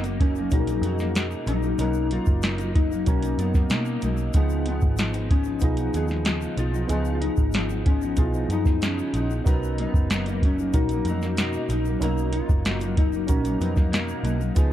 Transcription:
Already playing: F#1 B3 C#4 D#4 F#4 A#4
0.04 F#3 A#3 D#4, closed hi-hat, shaker
0.19 B2 F#3 A#3 C#4 D#4, kick, closed hi-hat
0.36 A#3 D#4, shaker
0.40 F#3
0.51 A#1 C#4 D#4 F#4 G#4, kick, closed hi-hat, shaker
0.60 A#4
0.67 F#3 A#3 D#4, closed hi-hat, shaker
0.81 F2 B2 F#3 A#3 F#4, closed hi-hat, shaker
0.86 D#4
0.99 F#3 A#3 D#4, snare, shaker
1.15 B2 A#3 D#4 F#4, snare, closed hi-hat, shaker
1.31 shaker
1.47 A#1 B2 F#3 A#3 D#4, closed hi-hat, shaker
1.63 F#3 A#3 D#4, shaker
1.78 B1 B2 F#3 A#3 C#4 D#4 A#4, closed hi-hat, shaker
1.93 shaker
2.10 B2 F#3 A#3 D#4 F4, closed hi-hat
2.26 F#1, kick, shaker
2.42 B2 F#3 A#3 D#4, snare, closed hi-hat, shaker
2.57 F#3 A#3 D#4, closed hi-hat, shaker
2.73 B2 F#3 A#3 D#4, kick, closed hi-hat
2.90 F#3 A#3 D#4, shaker
3.06 B1 C#4 D#4 F#4 A#4, kick, closed hi-hat, shaker
3.22 F#3 A#3 D#4, closed hi-hat, shaker
3.38 F#2 B2 F#3 A#3 B3, closed hi-hat, shaker
3.42 D#4
3.54 F#3 A#3 D#4, kick, snare, shaker
3.70 B2 F#3 A#3 D#4, snare, closed hi-hat, shaker
3.85 shaker
4.02 B1 B2 F#3 A#3 D#4, closed hi-hat, shaker
4.17 shaker
4.33 C#2 C#3 F3 B3 D#4 F4 G#4, kick, closed hi-hat, shaker
4.49 shaker
4.66 C#3 F3 B3 D#4, closed hi-hat
4.81 G#1, kick, shaker
4.96 C#3 F3 B3 D#4, snare, closed hi-hat, shaker
5.13 F3 B3 D#4, closed hi-hat, shaker
5.29 C#3 F3 B3 C#4 D#4, kick, closed hi-hat
5.44 B3 D#4, shaker
5.48 F3
5.60 B1 B3 D#4 F4, kick, closed hi-hat, shaker
5.64 D#4 G#4
5.77 F3 B3 D#4, closed hi-hat, shaker
5.94 D#2 C#3 F3 B3 D#4 G#4, closed hi-hat, shaker
6.08 F3 B3 D#4, snare, shaker
6.25 C#3 F3 B3 D#4 G#4, snare, closed hi-hat, shaker
6.41 shaker
6.56 B1 C#3 F3 B3 D#4 F4, closed hi-hat, shaker
6.73 F3 B3 D#4, shaker
6.88 C#2 C#3 F3 B3 D#4 F4 G#4, closed hi-hat, shaker
6.92 D#4
7.05 shaker
7.15 F4
7.21 C#3 F3 B3 D#4, closed hi-hat
7.37 G#1, kick, shaker
7.52 C#3 F3 B3, snare, closed hi-hat, shaker
7.56 D#4
7.69 F3 B3 D#4, shaker
7.86 C#3 F3 B3 C#4, kick, closed hi-hat
7.90 D#4
8.02 F3 B3 D#4, shaker
8.16 B1 B3 D#4 E4 F4 G#4, kick, closed hi-hat, shaker
8.25 F4
8.34 F3 B3 D#4, shaker
8.49 F#2 C#3 F3 B3 D#4, closed hi-hat, shaker
8.64 F3 B3 D#4, kick, snare, shaker
8.81 C#3 F3 B3 D#4, snare, closed hi-hat, shaker
8.85 C#4
8.99 shaker
9.13 A#1 C#3 F3 B3 D#4, closed hi-hat, shaker
9.30 shaker
9.44 B1 B2 F#3 B3 C#4 D#4 F#4 A#4, kick, closed hi-hat, shaker
9.48 D#4
9.63 shaker
9.78 B2 F#3 B3 D#4, closed hi-hat
9.94 F#1, kick, shaker
10.10 B2 F#3 A#3 D#4, snare, closed hi-hat, shaker
10.26 F#3 A#3 D#4, closed hi-hat, shaker
10.42 B2 F#3 A#3 C#4 D#4, kick, closed hi-hat
10.59 F#3 A#3 D#4, shaker
10.73 A#1 C#4 D#4 F#4 A#4, kick, closed hi-hat, shaker
10.89 D#4, closed hi-hat, shaker
10.93 F#3 A#3
11.05 F2 B2 F#3 F#4, closed hi-hat, shaker
11.09 A#3 D#4
11.22 F#3 A#3 D#4, snare, shaker
11.37 B2 A#3 D#4 F#4, snare, closed hi-hat, shaker
11.53 shaker
11.69 A#1 B2 F#3 A#3 D#4, closed hi-hat, shaker
11.85 F#3 A#3 D#4, shaker
12.00 B1 B2 F#3 A#3 C#4 D#4 A#4, closed hi-hat, shaker
12.18 shaker
12.33 B2 F#3 A#3 D#4 F4, closed hi-hat
12.49 F#1, kick, shaker
12.65 B2 F#3 A#3 D#4, snare, closed hi-hat, shaker
12.81 F#3 A#3 D#4, closed hi-hat, shaker
12.96 B2 F#3 A#3 D#4, kick, closed hi-hat
13.12 F#3 A#3 D#4, shaker
13.27 A#1 C#4 D#4 F#4 A#4, kick, closed hi-hat, shaker
13.43 F#3 A#3 D#4, closed hi-hat, shaker
13.60 F2 B2 F#3 A#3 B3 D#4, closed hi-hat, shaker
13.76 F#3 A#3 D#4, kick, snare, shaker
13.91 B2 A#3 D#4, snare, closed hi-hat, shaker
14.08 shaker
14.23 B1 B2 F#3 A#3 D#4, closed hi-hat, shaker
14.39 F#3 A#3 D#4, shaker
14.55 C#2 C#3 F3 B3 D#4 F4 G#4, kick, closed hi-hat, shaker

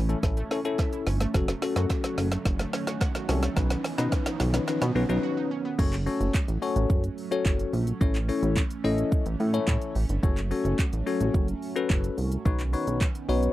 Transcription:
Already playing: A1 E3 A3 C#4, riser
0.09 A3 C#4 E4 A4, closed hi-hat, shaker
0.23 A1 C#4 E4 A4, kick, snare, shaker
0.37 A3, closed hi-hat, shaker
0.51 C#4 E4 A4, snare, open hi-hat, shaker
0.65 C#4 E4 A4, closed hi-hat, shaker
0.79 E5, kick, snare, clap, shaker
0.93 E4, closed hi-hat, shaker
1.07 G1 C#4, snare, open hi-hat, shaker
1.20 A3, snare, closed hi-hat, shaker
1.34 F#1 F#3 A3 C#4 F#4 A4, kick, snare, shaker
1.48 A3, snare, closed hi-hat, shaker
1.62 C#4 F#4 A4, snare, open hi-hat, shaker
1.76 F#2 F#4, snare, closed hi-hat, shaker
1.90 kick, snare, clap, shaker
2.04 F#4, snare, closed hi-hat, shaker
2.18 F#1, snare, open hi-hat, shaker
2.32 A3, snare, closed hi-hat, shaker
2.45 F#1, kick, snare, shaker
2.59 A3, snare, closed hi-hat, shaker
2.73 C#4, snare, open hi-hat, shaker
2.87 F#4, snare, closed hi-hat, shaker
3.01 F#5, kick, snare, clap, shaker
3.15 F#4, snare, closed hi-hat, shaker
3.28 C2 C#4 F#4 A4, snare, open hi-hat, shaker
3.43 A3, snare, closed hi-hat, shaker
3.56 B1 D#3 F#3 B3 C#4 D#4 B4, kick, snare, shaker
3.70 B3, snare, closed hi-hat, shaker
3.84 snare, open hi-hat, shaker
3.98 B2 C#4 D#4 B4, snare, closed hi-hat, shaker
4.12 kick, snare, clap, shaker
4.26 D#4, snare, closed hi-hat, shaker
4.40 B1, snare, open hi-hat, shaker
4.54 B3 C#4 D#4 B4, snare, closed hi-hat, shaker
4.67 C#4 D#4 B4, snare, shaker
4.82 B2 B3, snare, closed hi-hat, shaker
4.95 B1 C#4 D#4 B4, open hi-hat, shaker
5.09 B1 C#4 D#4 B4, closed hi-hat, shaker
5.23 F#4
5.37 D#4
5.51 C#4
5.65 B3
5.79 F#1 F#3 A3 C#4 F#4 A4 C#5, kick, crash, shaker
5.93 clap, closed hi-hat, shaker
6.06 C#4 F#4 A4 C#5, open hi-hat, shaker
6.21 F#1, closed hi-hat, shaker
6.34 kick, clap, shaker
6.48 A1, closed hi-hat, shaker
6.62 C#4 F#4 A4 C#5, open hi-hat, shaker
6.76 A1, closed hi-hat, shaker
6.90 F#1, kick, shaker
7.04 closed hi-hat, shaker
7.18 open hi-hat, shaker
7.31 C#4 F#4 A4 C#5, closed hi-hat, shaker
7.45 F#1, kick, clap, shaker
7.59 closed hi-hat, shaker
7.73 A#1, open hi-hat, shaker
7.87 closed hi-hat, shaker
8.01 A1 C#4 E4 A4 C#5, kick, shaker
8.15 clap, closed hi-hat, shaker
8.29 C#4 E4 A4 C#5, open hi-hat, shaker
8.43 A1, closed hi-hat, shaker
8.57 kick, clap, shaker
8.71 closed hi-hat, shaker
8.84 A1 C#4 E4 A4 D#5, open hi-hat, shaker
8.98 closed hi-hat, shaker
9.12 kick, shaker
9.26 A1, closed hi-hat, shaker
9.40 A2, open hi-hat, shaker
9.53 C#4 E4 A4 C#5, closed hi-hat, shaker
9.68 A2, kick, clap, shaker
9.82 closed hi-hat, shaker
9.95 A1, open hi-hat, shaker
10.09 G1, closed hi-hat, shaker
10.23 F#1 F#3 C#4 F#4 A4 C#5, kick, shaker
10.37 clap, closed hi-hat, shaker
10.51 C#4 F#4 A4 C#5, open hi-hat, shaker
10.65 F#1, closed hi-hat, shaker
10.79 kick, clap, shaker
10.93 A1, closed hi-hat, shaker
11.06 C#4 F#4 A4 C#5, open hi-hat, shaker
11.20 A1, closed hi-hat, shaker
11.34 F#1, kick, shaker
11.48 closed hi-hat, shaker
11.62 open hi-hat, shaker
11.76 C#4 F#4 A4 B4, closed hi-hat, shaker
11.90 F#1, kick, clap, shaker
12.04 closed hi-hat, shaker
12.18 C2, open hi-hat, shaker
12.32 closed hi-hat, shaker
12.45 B1 D#3 D#4 F#4 B4 C#5, kick, shaker
12.59 clap, closed hi-hat, shaker
12.73 D#4 F#4 B4 C#5, open hi-hat, shaker
12.87 B1, closed hi-hat, shaker
13.01 kick, clap, shaker
13.15 closed hi-hat, shaker
13.29 B1 D#4 F#4 B4 C#5, open hi-hat, shaker
13.43 closed hi-hat, shaker

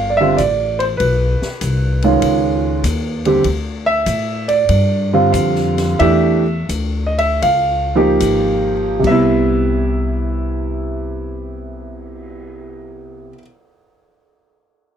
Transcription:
Already playing: G1 F5
0.10 D5
0.17 D3 G3 C4 E5
0.21 F4
0.37 A1 D5, kick, hi-hat pedal, ride
0.79 C5, ride
0.97 B1 B4, kick, ride
1.41 muted upright bass stroke, snare
1.61 C2, kick, hi-hat pedal, ride
2.02 D#3 G#3 C#4 F4, ride
2.22 C#2, kick, ride
2.84 D#2, kick, hi-hat pedal, ride
3.25 D3 G3 C4 G4, ride
3.44 D2, kick, ride
3.86 E5
4.06 A2, kick, hi-hat pedal, ride
4.48 D5, ride
4.69 G2, kick, ride
5.13 D3 G3 C4 F4
5.33 F2 F5, kick, hi-hat pedal, ride
5.55 snare
5.77 snare, ride
5.99 E2 E3 A3 D4 G4 E5, kick, ride
6.69 D2, kick, hi-hat pedal, ride
7.07 D#5
7.18 E5, ride
7.42 C#2 F5, kick, ride
7.96 F3 A#3 D#4 G4
8.20 G#1, kick, hi-hat pedal, ride
8.99 C3 G3
9.04 C2 B3 E5, kick, crash
9.11 E4
9.64 cymbal swell

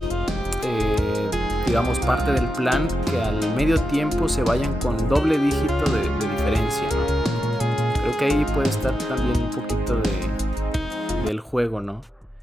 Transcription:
Already playing: F3 G#3 C4 D#4 F4
0.10 F1 F4, closed hi-hat
0.28 F1 G#3 G4, snare, closed hi-hat
0.45 F1, closed hi-hat
0.63 G#4, closed hi-hat
0.80 F1, closed hi-hat
0.97 F2 D#4 A#4, kick, closed hi-hat
1.15 closed hi-hat
1.32 F1 F4 G#4, closed hi-hat
1.50 F1, closed hi-hat
1.67 C2 G#3 G4, snare, closed hi-hat
1.85 C2, closed hi-hat
2.02 C2 F4, closed hi-hat
2.19 C2, closed hi-hat
2.37 F1 D#4, kick, closed hi-hat
2.55 closed hi-hat
2.72 F1 D#4 F4, closed hi-hat
2.89 F1, closed hi-hat
3.07 F2 F4 G#4, snare, closed hi-hat
3.24 F1, closed hi-hat
3.42 D#4, snare, closed hi-hat
3.59 F1, closed hi-hat
3.76 F1 D#4 F4, kick, closed hi-hat
3.94 closed hi-hat
4.11 F1 F4, closed hi-hat
4.29 F1, closed hi-hat
4.46 F1 G#4, snare, closed hi-hat
4.64 F1, closed hi-hat
4.81 F1, closed hi-hat
4.99 F1, closed hi-hat
5.15 C#2 C#3 C#4 F4 G4, kick, closed hi-hat
5.34 closed hi-hat
5.51 C#2 G#4, closed hi-hat
5.68 C#2 F4, closed hi-hat
5.86 C#2 C#5, snare, closed hi-hat
6.03 C#2, closed hi-hat
6.21 G4, closed hi-hat
6.38 C#2, closed hi-hat
6.55 G#1 F4 G#4, kick, closed hi-hat
6.73 closed hi-hat
6.90 C#2 G#4 A#4, closed hi-hat
7.08 C#2, closed hi-hat
7.25 A#2 C#5, snare, closed hi-hat
7.43 A#2, closed hi-hat
7.60 A#2 G#4, closed hi-hat
7.78 A#2, closed hi-hat
7.95 G#1 G#3 C4 D#4, kick, closed hi-hat
8.13 closed hi-hat
8.30 G#1 F4 G#4, closed hi-hat
8.47 G#1, closed hi-hat
8.65 G#2 D#4 C5, snare, closed hi-hat
8.82 G#1, closed hi-hat
9.00 snare, closed hi-hat
9.17 G#1, closed hi-hat
9.35 G#1 D#4, kick, closed hi-hat
9.52 closed hi-hat
9.70 G#1 G#4, closed hi-hat
9.87 G#1, closed hi-hat
10.04 G#1 C5, snare, closed hi-hat
10.22 G#1, closed hi-hat
10.39 G#1, closed hi-hat
10.57 G#1, closed hi-hat
10.74 F1 F3 G#3 D#4, kick, closed hi-hat
10.92 closed hi-hat
11.09 F1 F4, closed hi-hat

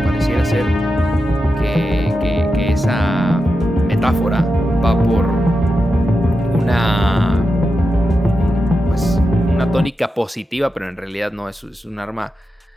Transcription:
Already playing: A#1 C#3 G#3 D#4
0.05 F2
0.20 A#1
0.36 D#2
0.51 A#2
0.67 F2
0.98 F2
1.13 F2
1.29 A#1
1.44 D#2
1.60 A#1
1.75 F3
1.91 A#1
2.06 A#2
2.21 A#1
2.37 F2
2.52 A#1 G3 A#3
2.68 D#2 A#4
2.83 A#2 A#3
2.99 F2 A#3
3.14 F3
3.30 F3 A#3
3.45 F2 F3
3.61 A#1 A#3
3.76 D#2 C4
3.91 A#2 A#3
4.07 F2 A#4
4.22 A#3
4.38 F3 A#3
4.54 F2 F3
4.69 A#1 A#3
4.84 D#2 F3
5.00 A#2 A#3
5.15 F2 C4
5.31 A#3
5.46 F3 A#4
5.62 F2 A#3
5.77 A#1 A#3
5.92 D#2 F3
6.08 A#2 A#3
6.24 F2 F3
6.39 A#3
6.54 F3 C4
6.70 F2 A#3
6.85 A#1 A#4
7.01 D#2 A#3
7.16 A#2 A#3
7.32 F2 F3
7.47 A#3
7.63 F3
7.78 F2 A#3
7.93 A#1 C4
8.09 D#2 A#3
8.24 A#2 A#4
8.40 F2 A#3
8.56 A#3
8.71 F3
8.86 F2 A#3
9.02 A#1 F3
9.17 D#2 A#3
9.33 A#2 C4
9.48 F2 A#3
9.64 A#4
9.79 F3 A#3

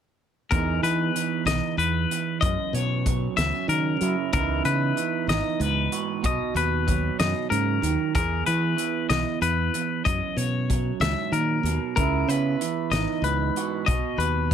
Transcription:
0.51 E2 E3 B3 D#4 A#4, kick, closed hi-hat
0.55 G#4
0.83 E3 B3 B4, closed hi-hat
1.15 E3, closed hi-hat
1.45 B1 D#5, snare, closed hi-hat
1.77 E2 B4, closed hi-hat
2.11 E2, closed hi-hat
2.41 F#2 D#5, kick, closed hi-hat
2.73 B2 B3 C#5, closed hi-hat
3.06 F#3, kick, closed hi-hat
3.37 C#2 B3 E5, snare, closed hi-hat
3.54 C#4
3.68 C#3 D#3 A#4, closed hi-hat
4.01 F#3 E4, closed hi-hat
4.33 C#2 C#3 E3 B3 D#4 A#4, kick, closed hi-hat
4.37 E4
4.64 C#3 B3 B4, closed hi-hat
4.97 E3, closed hi-hat
5.27 G#1 D#4 D#5, snare, closed hi-hat
5.60 C#2 G#2 B4, closed hi-hat
5.92 F#4, closed hi-hat
6.23 B1 B2 F#4 D#5, kick, closed hi-hat
6.54 D#2 B4, closed hi-hat
6.87 F#3, kick, closed hi-hat
7.19 F#2 B2 D#5, snare, closed hi-hat
7.50 G#2 C#3 A#4, closed hi-hat
7.82 D#2 D#3, closed hi-hat
8.14 E2 G#4 A#4, kick, closed hi-hat
8.46 E3 B3 B4, closed hi-hat
8.77 E3, closed hi-hat
9.10 B1 D#5, snare, closed hi-hat
9.41 E2 B4, closed hi-hat
9.74 E2, closed hi-hat
10.05 F#2 D#5, kick, closed hi-hat
10.37 B2 C#5, closed hi-hat
10.70 F#3, kick, closed hi-hat
11.00 C#2 G#2 E5, snare, closed hi-hat
11.32 A#2 D#3 A#4, closed hi-hat
11.63 D#2 B2, closed hi-hat
11.96 C#2 C#3 E4 A#4, kick, closed hi-hat
12.28 C#3 B3 B4, closed hi-hat
12.61 E3, closed hi-hat
12.91 G#1 D#4 D#5, snare, closed hi-hat
13.22 C#2 G#2 B4, closed hi-hat
13.56 F#4, closed hi-hat
13.86 B1 B2 F#4 D#5, kick, closed hi-hat
14.18 D#2 B4, closed hi-hat

